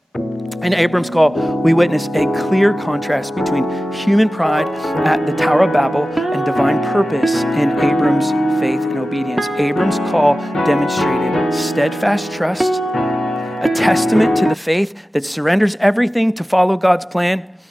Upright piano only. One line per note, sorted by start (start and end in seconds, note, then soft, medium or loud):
0.14 1.36 B2 medium
0.14 1.36 A3 medium
0.14 1.35 E4 medium
0.14 1.38 C#5 medium
1.35 2.10 C#3 medium
1.35 2.11 G#3 medium
1.35 2.11 D#4 medium
1.35 2.11 E4 medium
1.35 2.12 F#4 medium
1.35 2.12 B4 medium
2.16 3.28 C#3 medium
2.16 3.28 G#3 medium
2.16 3.29 D#4 medium
2.16 3.29 E4 medium
2.16 3.29 F#4 medium
2.16 3.30 B4 medium
3.37 4.85 F#3 medium
3.37 3.77 C#4 medium
3.37 3.78 E4 medium
3.37 3.78 A4 medium
4.44 4.57 G#4 medium
4.44 4.56 E5 medium
4.57 4.82 E4 medium
4.57 4.82 C#5 medium
4.83 5.22 C#4 soft
4.83 5.21 A4 medium
4.95 5.33 E3 medium
4.95 5.34 B3 medium
4.95 5.34 D#4 medium
4.95 5.35 G#4 medium
5.37 6.49 E3 medium
5.37 6.49 B3 medium
5.37 6.50 D#4 medium
5.37 6.50 B4 medium
6.55 7.30 B2 medium
6.55 7.31 A3 medium
6.55 7.32 C#4 medium
6.55 7.32 E4 medium
7.33 7.72 B2 medium
7.33 7.73 A3 medium
7.33 7.73 C#4 medium
7.33 7.74 E4 medium
7.76 9.25 C#3 medium
7.76 9.27 E3 medium
7.76 9.26 G#3 medium
7.76 9.26 B3 medium
7.76 9.26 D#4 medium
7.76 9.27 F#4 medium
9.76 10.51 F#3 medium
9.76 10.52 A3 medium
9.76 10.51 C#4 medium
9.76 10.52 E4 medium
10.55 10.93 F#3 medium
10.55 10.94 C#4 medium
10.55 10.94 E4 medium
10.55 10.95 B4 medium
10.97 11.37 F#3 medium
10.97 11.37 C#4 medium
10.97 11.38 E4 medium
10.97 11.39 A4 medium
11.32 12.83 E3 medium
11.32 12.84 B3 medium
11.32 12.84 D#4 medium
11.32 12.85 G#4 medium
12.93 13.70 B2 medium
12.93 13.70 A3 medium
12.93 13.71 C#4 medium
12.93 13.71 E4 medium
13.78 14.14 B2 medium
13.78 14.15 A3 medium
13.78 14.16 C#4 medium
13.78 14.16 F#4 medium
14.13 14.55 C#3 medium
14.13 14.55 E3 medium
14.13 14.55 G#3 medium
14.13 14.55 B3 medium
14.13 14.55 D#4 medium
14.13 14.25 F4 medium
14.23 14.55 F#4 medium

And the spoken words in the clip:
In Abram's call, we witness a clear contrast between human pride at the Tower of Babel and divine purpose in Abram's faith and obedience. Abram's call demonstrated steadfast trust, a testament to the faith that surrenders everything to follow God's plan,